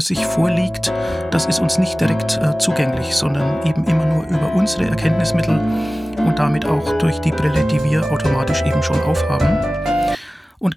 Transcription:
0.15 A1 A2 F#3 C4 E4
0.86 F#3 C4 E4
1.08 E2 E3
1.32 F#3 C4 E4
2.01 A1 A2 F#3 C4 E4
2.69 F#3 C4 E4
2.92 E2 E3
3.39 F#3 C4 E4
3.85 D2 D3 F3 C4 E4
4.33 F3 C4 E4
4.77 A1 A2
5.02 F3 C4 E4
5.48 A3 D4 F4
5.70 B1 B2
6.17 A3 D4 F4
6.63 E2 E3 D4 G#4 B4
6.86 D4 G#4 B4
7.32 C4 G4 B4
7.55 A1 A3 C5, kick, cross-stick, closed hi-hat
7.77 A1, closed hi-hat
8.02 D5, closed hi-hat
8.24 C4 G4 B4, kick, cross-stick, closed hi-hat
8.47 E2 E3 E5, kick, closed hi-hat
8.70 C5, closed hi-hat
8.93 C4 G4 B4, cross-stick, closed hi-hat
9.16 D5, kick, closed hi-hat
9.39 G1 G2 F3 B3 D4 E5, kick, closed hi-hat
9.60 G1 D5, closed hi-hat
9.86 F3 B3 D4 F5, cross-stick, closed hi-hat
10.08 D5, closed hi-hat

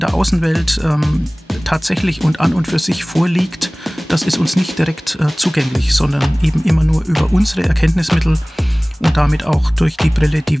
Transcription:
0.08 kick, snare, closed hi-hat
0.20 closed hi-hat
0.32 open hi-hat
0.44 closed hi-hat
0.55 kick, snare, closed hi-hat
0.67 closed hi-hat
0.79 open hi-hat
0.91 closed hi-hat
1.03 kick, snare, closed hi-hat
1.14 closed hi-hat
1.26 open hi-hat
1.38 closed hi-hat
1.50 kick, snare, closed hi-hat
1.62 closed hi-hat
1.73 open hi-hat
1.85 closed hi-hat
1.97 kick, snare, closed hi-hat
2.09 closed hi-hat
2.21 snare, open hi-hat
2.33 closed hi-hat
2.44 kick, snare, closed hi-hat
2.56 closed hi-hat
2.68 snare, open hi-hat
2.80 closed hi-hat
2.92 kick, snare, closed hi-hat
3.03 closed hi-hat
3.15 snare, open hi-hat
3.27 closed hi-hat
3.39 kick, snare, closed hi-hat
3.51 closed hi-hat
3.62 snare, open hi-hat
3.74 closed hi-hat
3.86 kick, snare, closed hi-hat
3.98 snare, closed hi-hat
4.10 snare, open hi-hat
4.22 snare, closed hi-hat
4.33 kick, snare, closed hi-hat
4.45 snare, closed hi-hat
4.57 snare, open hi-hat
4.69 snare, closed hi-hat
5.28 snare
5.44 snare
5.59 snare
5.75 kick, closed hi-hat, crash, shaker
5.87 closed hi-hat, shaker
5.99 open hi-hat, shaker
6.11 closed hi-hat, shaker
6.22 kick, clap, closed hi-hat, shaker
6.34 closed hi-hat
6.46 open hi-hat, shaker
6.58 closed hi-hat, shaker
6.70 kick, closed hi-hat, shaker
6.81 closed hi-hat, shaker
6.93 open hi-hat, shaker
7.05 closed hi-hat, shaker
7.17 kick, clap, closed hi-hat, shaker
7.29 closed hi-hat
7.40 open hi-hat, shaker
7.52 closed hi-hat, shaker
7.64 kick, closed hi-hat, shaker
7.76 closed hi-hat, shaker
7.88 open hi-hat, shaker
7.99 closed hi-hat, shaker
8.11 kick, clap, closed hi-hat, shaker
8.23 closed hi-hat
8.35 open hi-hat, shaker
8.47 closed hi-hat, shaker
8.59 kick, closed hi-hat, shaker
8.70 closed hi-hat, shaker
8.82 open hi-hat, shaker
8.94 closed hi-hat, shaker
9.06 kick, clap, closed hi-hat, shaker
9.18 closed hi-hat
9.29 open hi-hat, shaker
9.41 closed hi-hat, shaker
9.53 kick, closed hi-hat, shaker
9.65 closed hi-hat, shaker
9.77 open hi-hat, shaker
9.88 closed hi-hat, shaker
10.00 kick, clap, closed hi-hat, shaker
10.12 closed hi-hat
10.24 open hi-hat, shaker
10.36 closed hi-hat, shaker
10.47 kick, closed hi-hat, shaker

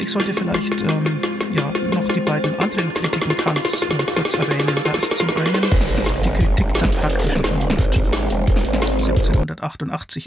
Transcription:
Already playing: G#3 C4 F4 G#4
0.03 closed hi-hat
0.20 F4 C5, snare, closed hi-hat, riser
0.37 snare, closed hi-hat
0.54 F4, snare, closed hi-hat
0.72 F4, snare, closed hi-hat
0.89 snare, closed hi-hat
1.06 F4, snare, closed hi-hat
1.23 F4, snare, closed hi-hat
1.41 snare, closed hi-hat
1.58 F4, snare, closed hi-hat
1.75 F4, snare, closed hi-hat
1.92 snare, closed hi-hat
2.09 F4, snare, closed hi-hat
2.27 F4, snare, closed hi-hat
2.44 snare, closed hi-hat
2.61 F4, snare, closed hi-hat
2.78 F4, snare, closed hi-hat
2.96 F5, snare, closed hi-hat
3.04 snare
3.13 F4, snare, closed hi-hat
3.22 snare
3.30 F4, snare, closed hi-hat
3.39 snare
3.47 snare, closed hi-hat
3.56 snare
3.65 F4, snare, closed hi-hat
3.73 snare
3.82 F4, snare, closed hi-hat
3.91 snare
3.99 snare, closed hi-hat
4.08 snare
4.16 F4, snare, closed hi-hat
4.25 snare
4.34 F4, snare, closed hi-hat
4.42 snare
4.51 snare, closed hi-hat
4.60 snare
4.68 F4, snare, closed hi-hat
4.77 snare
4.85 F4, snare, closed hi-hat
4.94 snare
5.03 snare, closed hi-hat
5.11 snare
5.20 F4, snare, closed hi-hat
5.29 snare
5.37 snare
5.46 snare
5.54 snare
5.63 snare
5.71 F1 G#3 C4 F4 C5, kick, closed hi-hat, crash, impact
5.80 snare
5.89 G#1, closed hi-hat
5.97 snare
6.06 snare, closed hi-hat
6.23 closed hi-hat
6.40 G#1, kick, closed hi-hat
6.58 kick, closed hi-hat
6.74 snare, closed hi-hat
6.83 kick, snare
6.92 F1, snare, closed hi-hat
7.00 snare
7.10 closed hi-hat
7.18 snare
7.27 closed hi-hat
7.35 snare
7.44 F1, snare, closed hi-hat
7.61 closed hi-hat
7.70 snare
7.78 G#1, kick, closed hi-hat
7.96 kick, closed hi-hat
8.04 closed hi-hat
8.12 snare, closed hi-hat
8.21 snare
8.30 F1, closed hi-hat
8.47 F1, kick, closed hi-hat
8.55 snare
8.65 G#1, closed hi-hat
8.73 snare
8.81 snare, closed hi-hat
8.99 closed hi-hat
9.16 G#1, kick, closed hi-hat
9.33 kick, closed hi-hat

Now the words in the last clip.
ich sollte vielleicht ähm, ja noch die beiden anderen Kritiken Kants äh, kurz erwähnen. Da ist zum einen die Kritik der praktischen Vernunft. 1788